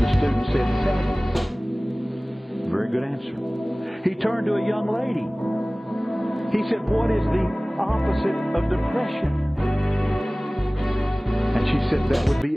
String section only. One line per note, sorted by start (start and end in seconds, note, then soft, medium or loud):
0.00 0.42 D3 loud
0.00 0.42 G3 medium
0.00 0.43 A3 medium
0.00 0.43 B3 medium
0.00 0.44 F#4 loud
0.46 1.41 D3 loud
0.46 1.41 G3 medium
0.46 1.41 A3 medium
0.46 1.42 B3 medium
0.46 1.42 F#4 loud
1.47 2.42 C3 medium
1.47 2.42 G3 medium
1.47 2.42 A3 medium
1.47 2.43 B3 medium
1.47 2.43 E4 loud
2.48 3.27 C3 medium
2.48 3.28 G3 medium
2.48 3.28 A3 medium
2.48 3.28 B3 medium
2.48 3.29 E4 loud
3.33 3.96 C3 medium
3.33 3.96 G3 medium
3.33 3.96 A3 medium
3.33 3.97 B3 medium
3.33 3.97 E4 loud
4.17 5.27 C3 loud
4.17 5.28 G3 medium
4.17 5.28 A3 medium
4.17 5.28 B3 medium
4.17 5.29 E4 loud
5.36 5.82 C3 loud
5.36 5.82 G3 medium
5.36 5.82 A3 medium
5.36 5.83 B3 medium
5.36 5.83 E4 loud
5.86 6.80 C3 medium
5.86 6.81 G3 medium
5.86 6.81 A3 medium
5.86 6.81 B3 medium
5.86 6.82 E4 loud
6.87 7.81 D3 loud
6.87 7.82 F#3 medium
6.87 7.82 A3 medium
6.87 7.82 C4 medium
6.87 7.83 E4 loud
7.87 8.67 D3 loud
7.87 8.67 F#3 medium
7.87 8.68 A3 medium
7.87 8.68 C4 medium
7.87 8.68 E4 loud
8.73 9.35 D3 medium
8.73 9.36 F#3 medium
8.73 9.36 A3 medium
8.73 9.36 C4 medium
8.73 9.37 E4 loud
9.57 10.67 D3 loud
9.57 10.67 G3 medium
9.57 10.67 A3 medium
9.57 10.68 B3 medium
9.57 10.68 F#4 loud
10.75 11.21 D3 medium
10.75 11.21 G3 medium
10.75 11.22 A3 medium
10.75 11.22 B3 medium
10.75 11.22 F#4 loud
11.25 12.19 D3 loud
11.25 12.20 G3 medium
11.25 12.20 A3 medium
11.25 12.21 B3 medium
11.25 12.21 F#4 loud
12.26 12.42 C3 loud
12.26 12.42 G3 medium
12.26 12.42 A3 medium
12.26 12.42 B3 loud
12.26 12.42 E4 loud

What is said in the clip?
the student said, Sadness. Very good answer. He turned to a young lady he said, What is the opposite of depression? And she said, That would be